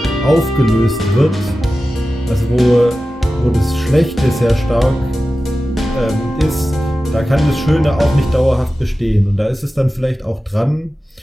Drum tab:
CC |----------|x---------|----------|----------|
HH |x-x-x-x---|--x-x-x-x-|x-x-x-x-x-|x-x-x-x-x-|
SD |------o-o-|------o---|------o-o-|------o---|
T2 |----------|----------|----------|----------|
FT |---------o|----------|----------|----------|
BD |o---o-----|o---------|o-------o-|o---------|

CC |----------|----------|
HH |x-x-x-----|o---------|
SD |------o---|o---------|
T2 |--------o-|----------|
FT |---------o|o---------|
BD |o---------|----------|